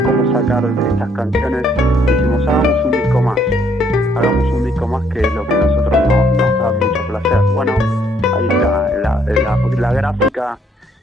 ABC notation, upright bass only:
X:1
M:4/4
L:1/8
Q:"Swing" 1/4=140
K:D
V:1 name="Upright bass" clef=bass
C,2 A,,2 G,,2 D,,2 | B,,,2 C,,2 D,,2 B,,, z | G,,,2 _B,,,2 =C,,2 E,,2 | D,,2 C,,2 B,,,2 F,,2 |
E,,2 G,,2 A,,2 F,,2 | D,, z C,,2 B,,,2 G,,,2 |]